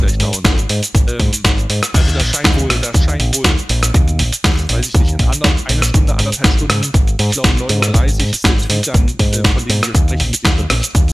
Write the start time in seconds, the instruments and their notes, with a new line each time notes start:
Already playing: fingered electric bass G#1
0.08 closed hi-hat, shaker
0.20 fingered electric bass G#2, open hi-hat
0.33 muted fingered electric bass stroke, closed hi-hat, shaker
0.45 fingered electric bass G#1, kick, snare, closed hi-hat, shaker
0.58 closed hi-hat, shaker
0.69 fingered electric bass G#2, open hi-hat
0.83 closed hi-hat, shaker
0.95 fingered electric bass G#1, kick, closed hi-hat, shaker
1.08 closed hi-hat, shaker
1.19 fingered electric bass G#2, kick, open hi-hat
1.33 muted fingered electric bass stroke, closed hi-hat, shaker
1.44 fingered electric bass G#1, kick, snare, closed hi-hat, shaker
1.58 closed hi-hat, shaker
1.70 fingered electric bass G#2, open hi-hat
1.83 cross-stick, closed hi-hat, shaker
1.94 fingered electric bass D#2, kick, closed hi-hat, crash, shaker
2.08 closed hi-hat, shaker
2.20 fingered electric bass A#1, open hi-hat
2.33 closed hi-hat, shaker
2.44 fingered electric bass D#2, kick, snare, closed hi-hat, shaker
2.58 closed hi-hat, shaker
2.69 fingered electric bass A#1, cross-stick, open hi-hat
2.83 closed hi-hat, shaker
2.94 fingered electric bass D#2, kick, closed hi-hat, shaker
3.08 closed hi-hat, shaker
3.19 fingered electric bass A#1, open hi-hat
3.33 closed hi-hat, shaker
3.44 fingered electric bass D#2, kick, snare, closed hi-hat, shaker
3.58 closed hi-hat, shaker
3.69 fingered electric bass A#1, open hi-hat
3.83 cross-stick, closed hi-hat, shaker
3.94 fingered electric bass D#2, kick, closed hi-hat, shaker
4.08 closed hi-hat, shaker
4.19 fingered electric bass A#1, open hi-hat
4.32 closed hi-hat, shaker
4.44 fingered electric bass D#2, kick, snare, closed hi-hat, shaker
4.58 closed hi-hat, shaker
4.69 fingered electric bass A#1, open hi-hat
4.83 closed hi-hat, shaker
4.94 fingered electric bass D#2, kick, closed hi-hat, shaker
5.08 closed hi-hat, shaker
5.19 fingered electric bass A#1, kick, open hi-hat
5.32 closed hi-hat, shaker
5.44 fingered electric bass D#2, kick, snare, closed hi-hat, shaker
5.57 closed hi-hat, shaker
5.69 fingered electric bass A#1, open hi-hat
5.82 cross-stick, closed hi-hat, shaker
5.94 fingered electric bass G#1, kick, closed hi-hat, shaker
6.07 closed hi-hat, shaker
6.19 fingered electric bass G#2, open hi-hat
6.32 muted fingered electric bass stroke, closed hi-hat, shaker
6.44 fingered electric bass G#1, kick, snare, closed hi-hat, shaker
6.58 closed hi-hat, shaker
6.70 fingered electric bass G#2, cross-stick, open hi-hat
6.83 closed hi-hat, shaker
6.94 fingered electric bass G#1, kick, closed hi-hat, shaker
7.07 closed hi-hat, shaker
7.19 fingered electric bass G#2, open hi-hat
7.32 muted fingered electric bass stroke, closed hi-hat, shaker
7.44 fingered electric bass G#1, kick, snare, closed hi-hat, shaker
7.57 closed hi-hat, shaker
7.69 fingered electric bass G#2, open hi-hat
7.82 cross-stick, closed hi-hat, shaker
7.94 fingered electric bass G#1, kick, closed hi-hat, shaker
8.08 closed hi-hat, shaker
8.19 fingered electric bass G#2, open hi-hat
8.33 muted fingered electric bass stroke, closed hi-hat, shaker
8.44 fingered electric bass G#1, kick, snare, closed hi-hat, shaker
8.58 closed hi-hat, shaker
8.69 fingered electric bass G#2, open hi-hat
8.83 closed hi-hat, shaker
8.94 fingered electric bass G#1, kick, closed hi-hat, shaker
9.08 closed hi-hat, shaker
9.19 fingered electric bass G#2, kick, open hi-hat
9.33 closed hi-hat, shaker
9.44 fingered electric bass G#1, kick, snare, closed hi-hat, shaker
9.58 closed hi-hat, shaker
9.69 fingered electric bass G#2, open hi-hat
9.83 cross-stick, closed hi-hat, shaker
9.95 fingered electric bass D#2, kick, closed hi-hat, shaker
10.08 closed hi-hat, shaker
10.20 fingered electric bass A#1, open hi-hat
10.33 muted fingered electric bass stroke, closed hi-hat, shaker
10.45 fingered electric bass D#2, kick, snare, closed hi-hat, shaker
10.58 closed hi-hat, shaker
10.70 fingered electric bass A#1, cross-stick, open hi-hat
10.83 closed hi-hat, shaker
10.95 fingered electric bass D#2, kick, closed hi-hat, shaker
11.08 closed hi-hat, shaker